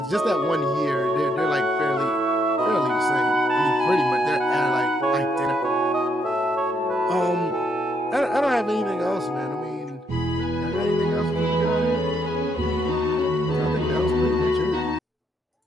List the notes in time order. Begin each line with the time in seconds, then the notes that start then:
Already playing: A5
0.11 A2 F#4 D#5 C#6
0.42 C#5
0.74 F#4 C#5 C#6
1.37 F#4 F#5 C#6
1.97 E4 E5
2.57 B2 D#4 D#5 B5
2.89 F#5
3.49 A5
3.80 G#5
4.39 D#4 F#5 B5
5.00 C#3 E4 C#5 G#5
5.34 B4
5.62 B2 E4 C#5 G#5
5.94 D#5
6.24 A2 F#4 E5 A5
6.57 C#5
6.89 B4
7.20 A4
7.50 B2 E4 A4 G#5
8.16 E4 G#4 G#5
8.81 B2 D#4 F#5
10.08 E1 E2 G#3 E4 G#4 B5
10.40 B3 B4 G#5
10.72 G#3 F#4 G#4 B5
11.01 B3 G#4 B4 G#5
11.33 G#3 E4 G#4 B4 B5
11.64 B3 D#4 B4 G#5
11.94 G#3 C#4 G#4 A4 B5
12.26 B3 G#4 B4 G#5
12.56 D#2 A3 B3 F#4 B5
12.87 B3 D#4 A5
13.17 A3 C#4 F#4 B5
13.48 B3 D#4 G#4 A5
13.77 A3 D#4 F#4 B5
14.08 B3 D#4 A5
14.40 A3 F#4 B5
14.73 B3 D#4 F#4 A5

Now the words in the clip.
just that one year, they're they're like fairly fairly the same. I mean, pretty much they're like identical. Um, I, I don't have anything else, man. I mean, y'all got anything else before we get out here? Because I think that um, was pretty um, much it.